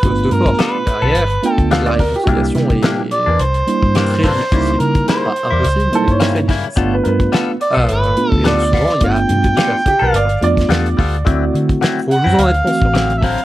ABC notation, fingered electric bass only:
X:1
M:4/4
L:1/16
Q:"Swing 16ths" 1/4=107
K:Gmix
V:1 name="Fingered electric bass" clef=bass
G,,,2 G,,2 z3 B,,, G,,,2 z D,,4- D,, | C,,2 C,2 z3 E,, C,,2 z G,,4- G,, | ^C,,2 ^C,2 z3 E,, C,,2 z G,,4- G,, | G,,,2 G,,2 z3 B,,, G,,,2 z D,,4- D,, |
G,,,2 G,,2 z3 B,,, G,,,2 F,,2 E,,2 D,,2 | D,,2 D,2 z3 ^F,, D,,2 z A,,,4- A,,, |]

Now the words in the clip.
chose de fort. Derrière, la réconciliation est très difficile. Pas impossible, mais très difficile. Euh, et donc souvent, il y a une des deux personnes qui va partir. Il faut juste en être conscient.